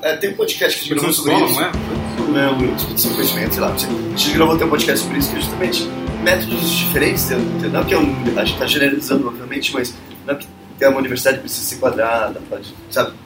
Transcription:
1.73 distorted electric guitar D2 A2, kick, ride, shaker
1.77 distorted electric guitar D3
1.95 kick, ride, shaker
2.08 shaker
2.17 distorted electric guitar C3 G3 C4, snare, ride, shaker
2.39 ride, shaker
2.59 distorted electric guitar D2 A2, kick, ride, shaker
2.63 distorted electric guitar D3
2.71 shaker
2.82 distorted electric guitar D2 A2, kick, ride
3.04 distorted electric guitar F2 C3 F3, snare, ride, shaker
3.26 ride, shaker
3.37 shaker
3.46 distorted electric guitar G2 D3 G3, kick, ride, shaker
3.60 shaker
3.68 distorted electric guitar C3 G3 C4, kick, ride, shaker
3.89 distorted electric guitar D2 A2, snare, ride, shaker
4.11 distorted electric guitar G2 D3 G3, ride, shaker
4.33 distorted electric guitar D2 A2, kick, ride, shaker
4.54 distorted electric guitar A2 E3 A3, kick, ride
4.58 shaker
4.77 snare, ride, shaker
4.98 distorted electric guitar F2 C3 F3, ride, shaker
5.12 shaker
5.20 distorted electric guitar D2 A2 D3, kick, ride, shaker
5.42 kick, ride, shaker
5.63 distorted electric guitar C3 G3 C4, snare, ride, shaker
5.79 shaker
5.86 ride, shaker
6.07 distorted electric guitar D2 A2 D3, kick, ride, shaker
6.21 shaker
6.29 distorted electric guitar D2 A2, kick, ride, shaker
6.51 distorted electric guitar F2 C3 F3, snare, ride, shaker
6.72 ride, shaker
6.94 distorted electric guitar F2 C3 F3, kick, ride, shaker
7.16 kick, ride, shaker
7.31 shaker
7.39 snare, ride, shaker
7.61 ride, shaker
7.81 distorted electric guitar C3 G3 C4, kick, ride
7.85 shaker
7.96 shaker
8.04 kick, ride, shaker
8.17 shaker
8.24 distorted electric guitar G2 D3 G3, snare, ride
8.29 shaker
8.39 shaker
8.46 distorted electric guitar D2 A2 D3, kick, crash, shaker

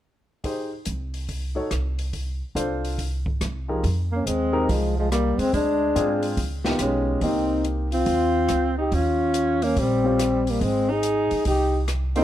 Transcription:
0.44 upright piano D#4 G4 G#4 C5, kick, open hi-hat
0.85 upright bass C2, closed hi-hat
1.14 open hi-hat
1.29 kick, open hi-hat
1.55 upright piano D#4 F#4 A4 C#5
1.71 upright bass C2, cross-stick, closed hi-hat
1.99 open hi-hat
2.13 kick, open hi-hat
2.55 upright bass C2, upright piano D4 F4 A4 C5, closed hi-hat
2.85 open hi-hat
2.98 kick, open hi-hat
3.26 kick
3.41 upright bass C2, cross-stick, closed hi-hat
3.68 upright piano F3 D#4 G4 G#4 A#4
3.83 upright bass F2, kick, open hi-hat
4.12 alto saxophone A#3, trombone C#4
4.25 upright bass D#2, alto saxophone G#3, trombone C4, closed hi-hat
4.52 upright piano D#4 G4 G#4 A#4
4.68 upright bass C2, alto saxophone F3, trombone G#3, kick, open hi-hat
4.98 alto saxophone F3, trombone G#3
5.11 alto saxophone G3, trombone A#3, cross-stick, closed hi-hat
5.38 upright bass C#2, alto saxophone G#3, trombone C4, open hi-hat
5.53 upright bass D2, alto saxophone G#3, trombone D4, kick, open hi-hat
5.95 upright bass G#2, upright piano C4 D4 F4 G#4, closed hi-hat
6.23 open hi-hat
6.37 upright bass C#2, kick, open hi-hat
6.64 upright piano B3 D#4 F4 G4, snare
6.79 upright bass B1, alto saxophone G#3, trombone C#4, cross-stick, closed hi-hat
7.21 upright bass C2, upright piano A#3 C4 D#4 G4, alto saxophone C4, trombone D#4, kick, open hi-hat
7.65 closed hi-hat
7.92 alto saxophone C4, trombone F4, open hi-hat
8.06 upright bass D#2, kick, open hi-hat
8.49 upright bass C#2, cross-stick, closed hi-hat
8.78 alto saxophone D#4, trombone G4
8.92 upright bass D#2, alto saxophone C#4, trombone F4, kick, open hi-hat
9.34 closed hi-hat
9.62 alto saxophone A#3, trombone C#4, open hi-hat
9.77 upright bass A#1, alto saxophone G3, kick, open hi-hat
9.81 trombone C4
10.04 upright piano C4 C#4 F4 G4
10.19 cross-stick, closed hi-hat
10.47 alto saxophone G3, trombone A#3, open hi-hat
10.60 upright bass G#1, alto saxophone G#3, trombone C4, kick, open hi-hat
10.89 alto saxophone D#4, trombone G#4
11.03 closed hi-hat
11.31 muted upright bass stroke, open hi-hat
11.45 upright bass C2, alto saxophone D#4, trombone G4, kick, open hi-hat
11.88 cross-stick, closed hi-hat
12.15 upright piano A#3 D4 F4 A4, alto saxophone C4, trombone D#4, open hi-hat

